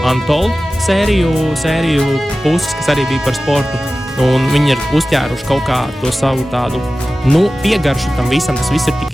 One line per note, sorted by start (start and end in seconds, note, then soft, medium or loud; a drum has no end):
0.00 0.10 E2 medium
0.00 0.38 E2 loud
0.00 1.63 E2 medium
0.00 0.10 B2 medium
0.00 0.08 F#3 loud
0.00 0.09 B3 medium
0.00 0.10 B3 medium
0.00 0.09 E4 medium
0.00 0.11 E4 loud
0.00 0.39 E4 loud
0.00 1.65 E4 medium
0.00 0.11 F#4 loud
0.00 0.10 B4 medium
0.00 0.10 E5 loud
0.08 0.26 E3 medium
0.08 0.34 F#3 medium
0.08 0.34 B3 medium
0.08 0.27 B3 medium
0.08 0.34 E4 medium
0.08 0.27 E4 medium
0.08 0.35 B4 medium
0.08 0.35 E5 medium
0.08 shaker loud
0.13 0.26 F#4 medium
0.27 0.59 E3 soft
0.27 0.58 B3 medium
0.27 0.57 E4 medium
0.27 0.56 F#4 medium
0.39 0.71 E2 loud
0.39 0.65 F#3 medium
0.39 0.65 B3 medium
0.39 0.65 E4 medium
0.39 0.65 B4 medium
0.39 0.65 E5 medium
0.39 shaker medium
0.43 0.72 E4 loud
0.58 0.72 E3 medium
0.58 0.73 B3 medium
0.58 0.74 E4 medium
0.58 0.73 F#4 medium
0.70 1.02 E2 medium
0.70 1.03 E3 medium
0.70 0.96 F#3 medium
0.70 0.96 B3 medium
0.70 0.96 E4 medium
0.70 0.96 B4 medium
0.70 0.97 E5 medium
0.70 shaker loud
0.74 1.03 B3 medium
0.74 1.05 E4 medium
0.74 1.09 E4 loud
0.74 1.04 F#4 medium
1.01 1.63 B1 loud
1.01 1.35 E2 medium
1.01 1.35 B2 medium
1.01 1.34 E3 medium
1.01 1.27 F#3 loud
1.01 1.28 B3 loud
1.01 1.35 B3 medium
1.01 1.28 E4 medium
1.01 1.28 B4 loud
1.01 1.28 E5 loud
1.01 clap loud
1.05 1.37 D#4 loud
1.05 1.36 F#4 medium
1.05 shaker medium
1.35 1.51 E3 medium
1.35 1.60 F#3 medium
1.35 1.60 B3 medium
1.35 1.51 B3 medium
1.35 2.02 C#4 loud
1.35 1.60 E4 medium
1.35 1.50 E4 medium
1.35 1.49 F#4 medium
1.35 1.60 B4 medium
1.35 1.60 E5 medium
1.35 shaker loud
1.50 1.66 E3 soft
1.50 1.67 B3 medium
1.50 1.67 E4 medium
1.50 1.66 F#4 medium
1.66 4.13 A1 medium
1.66 2.26 A1 loud
1.66 4.13 A2 medium
1.66 1.83 A2 medium
1.66 1.83 E3 loud
1.66 1.91 A3 loud
1.66 1.83 A3 loud
1.66 1.91 C#4 medium
1.66 1.82 C#4 loud
1.66 1.91 E4 medium
1.66 1.81 E4 medium
1.66 6.33 G#4 loud
1.66 1.91 C#5 loud
1.66 1.91 E5 loud
1.66 shaker medium
1.82 2.29 A3 soft
1.82 2.29 C#4 medium
1.82 2.29 E4 medium
1.97 2.22 A3 loud
1.97 2.22 C#4 medium
1.97 2.22 E4 medium
1.97 2.34 G#4 loud
1.97 2.22 C#5 loud
1.97 2.22 E5 loud
1.97 clap medium
1.97 shaker loud
2.27 2.89 A1 loud
2.27 2.61 A2 medium
2.27 2.59 E3 medium
2.27 2.53 A3 medium
2.27 2.60 A3 medium
2.27 2.53 C#4 medium
2.27 2.60 C#4 medium
2.27 2.53 E4 medium
2.27 2.61 E4 loud
2.27 2.54 C#5 medium
2.27 2.54 E5 medium
2.27 clap loud
2.31 2.62 F#4 loud
2.31 shaker medium
2.60 2.76 E3 medium
2.60 2.85 A3 medium
2.60 2.77 A3 medium
2.60 2.85 C#4 medium
2.60 2.76 C#4 medium
2.60 2.85 E4 medium
2.60 2.75 E4 medium
2.60 2.85 C#5 medium
2.60 2.85 E5 medium
2.60 shaker loud
2.64 3.28 E4 loud
2.76 3.08 A3 medium
2.76 3.08 C#4 medium
2.76 3.07 E4 medium
2.91 3.21 A1 loud
2.91 3.16 A3 medium
2.91 3.16 C#4 medium
2.91 3.17 E4 medium
2.91 3.16 C#5 medium
2.91 3.17 F#5 medium
2.91 shaker medium
3.09 3.23 A3 soft
3.09 3.24 C#4 medium
3.22 3.53 A1 medium
3.22 3.53 E3 medium
3.22 3.48 A3 medium
3.22 3.54 A3 medium
3.22 3.48 C#4 medium
3.22 3.48 E4 medium
3.22 3.48 C#5 medium
3.22 3.48 E5 medium
3.22 shaker loud
3.27 3.59 D#4 loud
3.54 4.14 A1 loud
3.54 3.86 A2 medium
3.54 3.85 E3 medium
3.54 3.79 A3 loud
3.54 3.86 A3 medium
3.54 3.80 C#4 medium
3.54 3.86 C#4 loud
3.54 3.79 E4 medium
3.54 3.87 E4 medium
3.54 3.80 C#5 medium
3.54 3.80 E5 loud
3.54 clap medium
3.54 shaker medium
3.58 3.92 C#4 loud
3.86 4.02 E3 medium
3.86 4.11 A3 medium
3.86 4.02 A3 medium
3.86 4.11 C#4 medium
3.86 4.01 C#4 medium
3.86 4.11 E4 medium
3.86 4.01 E4 medium
3.86 4.11 C#5 medium
3.86 4.11 E5 medium
3.86 shaker loud
3.91 4.08 B3 loud
4.02 4.18 A3 soft
4.02 4.18 C#4 medium
4.02 4.18 E4 medium
4.07 4.25 C#4 loud
4.17 4.77 A1 loud
4.17 6.65 A1 medium
4.17 4.34 A2 medium
4.17 6.65 A2 medium
4.17 4.34 E3 medium
4.17 4.42 A3 loud
4.17 4.34 A3 medium
4.17 4.42 C#4 medium
4.17 4.33 C#4 loud
4.17 4.43 E4 loud
4.17 4.33 E4 medium
4.17 4.43 C#5 medium
4.17 4.43 E5 loud
4.17 shaker medium
4.23 5.15 E4 loud
4.34 4.80 A3 soft
4.34 4.81 C#4 medium
4.34 4.81 E4 medium
4.49 4.73 A3 loud
4.49 4.73 C#4 medium
4.49 4.74 E4 medium
4.49 4.74 C#5 medium
4.49 4.74 E5 loud
4.49 clap medium
4.49 shaker loud
4.80 5.39 A1 loud
4.80 5.12 A2 medium
4.80 5.12 E3 medium
4.80 5.05 A3 medium
4.80 5.12 A3 medium
4.80 5.05 C#4 medium
4.80 5.13 C#4 loud
4.80 5.05 E4 medium
4.80 5.13 E4 medium
4.80 5.05 C#5 medium
4.80 5.05 E5 medium
4.80 clap loud
4.80 shaker medium
5.13 5.28 E3 medium
5.13 5.37 A3 medium
5.13 5.28 A3 medium
5.13 5.37 C#4 medium
5.13 5.29 C#4 medium
5.13 5.43 D#4 loud
5.13 5.37 E4 medium
5.13 5.27 E4 medium
5.13 5.37 C#5 medium
5.13 5.37 E5 medium
5.13 shaker loud
5.28 5.60 A3 soft
5.28 5.59 C#4 medium
5.28 5.58 E4 medium
5.28 shaker soft
5.43 5.73 A1 loud
5.43 5.68 A3 medium
5.43 5.69 C#4 medium
5.43 5.68 E4 medium
5.43 5.74 E4 loud
5.43 5.69 C#5 medium
5.43 5.69 E5 medium
5.43 shaker medium
5.60 5.75 A3 medium
5.60 5.75 C#4 medium
5.60 5.75 E4 medium
5.75 6.05 A1 medium
5.75 6.06 E3 medium
5.75 6.00 A3 medium
5.75 6.06 A3 medium
5.75 5.99 C#4 medium
5.75 6.07 C#4 medium
5.75 6.13 D#4 medium
5.75 5.99 E4 medium
5.75 6.00 C#5 medium
5.75 6.00 E5 medium
5.75 shaker loud
6.06 6.65 A1 loud
6.06 6.38 A2 medium
6.06 6.35 E3 medium
6.06 6.31 A3 loud
6.06 6.36 A3 medium
6.06 6.31 C#4 medium
6.06 6.37 C#4 medium
6.06 6.31 E4 medium
6.06 6.37 E4 medium
6.06 6.31 C#5 medium
6.06 6.31 E5 loud
6.06 clap loud
6.06 shaker medium
6.11 6.43 C#4 medium
6.36 6.52 E3 medium
6.36 6.62 A3 medium
6.36 6.53 A3 medium
6.36 6.62 C#4 medium
6.36 6.52 C#4 medium
6.36 6.62 E4 medium
6.36 6.51 E4 medium
6.36 6.62 C#5 medium
6.36 6.62 E5 medium
6.36 shaker loud
6.42 7.08 B3 loud
6.52 6.68 A3 soft
6.52 6.68 C#4 medium
6.52 6.68 E4 medium
6.67 7.28 B1 loud
6.67 9.08 B1 medium
6.67 6.84 B2 medium
6.67 9.08 B2 medium
6.67 6.84 F#3 medium
6.67 6.93 F#3 loud
6.67 6.84 B3 medium
6.67 6.94 B3 medium
6.67 6.83 D#4 medium
6.67 6.94 D#4 medium
6.67 9.08 F#4 loud
6.67 6.83 F#4 medium
6.67 6.94 B4 medium
6.67 6.94 D#5 loud
6.67 shaker medium
6.84 7.31 B3 soft
6.84 7.31 D#4 soft
6.84 7.31 F#4 medium
7.00 7.25 F#3 loud
7.00 7.25 B3 medium
7.00 7.25 D#4 medium
7.00 7.25 B4 loud
7.00 7.25 D#5 loud
7.00 clap medium
7.00 shaker loud
7.06 7.37 D#4 loud
7.30 7.90 B1 loud
7.30 7.63 B2 medium
7.30 7.55 F#3 medium
7.30 7.62 F#3 medium
7.30 7.56 B3 medium
7.30 7.63 B3 medium
7.30 7.56 D#4 medium
7.30 7.63 D#4 medium
7.30 7.64 F#4 loud
7.30 7.56 B4 medium
7.30 7.56 D#5 medium
7.30 clap medium
7.30 shaker medium
7.35 7.96 C#4 loud
7.62 7.87 F#3 medium
7.62 7.79 F#3 medium
7.62 7.87 B3 medium
7.62 7.79 B3 medium
7.62 7.87 D#4 medium
7.62 7.79 D#4 medium
7.62 7.78 F#4 medium
7.62 7.88 B4 medium
7.62 7.88 D#5 medium
7.62 shaker loud
7.79 8.11 B3 soft
7.79 8.10 D#4 soft
7.79 8.09 F#4 medium
7.92 8.23 B1 loud
7.92 8.18 F#3 medium
7.92 8.18 B3 medium
7.92 8.18 D#4 medium
7.92 8.18 B4 medium
7.92 8.18 D#5 medium
7.92 shaker medium
7.97 8.29 C#4 loud
8.10 8.26 B3 soft
8.10 8.26 D#4 medium
8.10 8.26 F#4 medium
8.25 8.55 B1 loud
8.25 8.56 F#3 medium
8.25 8.51 F#3 medium
8.25 8.50 B3 medium
8.25 8.57 B3 medium
8.25 8.51 D#4 medium
8.25 8.58 D#4 medium
8.25 8.58 F#4 loud
8.25 8.57 F#4 medium
8.25 8.51 B4 medium
8.25 8.51 D#5 medium
8.25 shaker medium
8.56 9.08 B1 loud
8.56 8.88 B2 medium
8.56 8.88 F#3 medium
8.56 8.82 F#3 loud
8.56 8.89 B3 medium
8.56 8.82 B3 medium
8.56 8.82 D#4 medium
8.56 8.92 E4 loud
8.56 8.89 F#4 medium
8.56 8.82 B4 medium
8.56 8.82 D#5 loud
8.56 clap medium
8.56 shaker medium
8.86 9.08 F#3 medium
8.86 9.04 F#3 medium
8.86 9.08 B3 medium
8.86 9.05 B3 medium
8.86 9.08 D#4 medium
8.86 9.08 B4 medium
8.86 9.08 D#5 medium
8.86 shaker loud
8.90 9.04 D#4 medium
8.90 9.08 D#4 loud
8.90 9.03 F#4 medium
9.04 9.08 F#4 medium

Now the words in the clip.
Untold sēriju, sēriju puses, kas arī bija par sportu. Un viņi ir uzķēruši kaut kā to savu tādu nu, piegaršu tam visam. Tas viss ir tik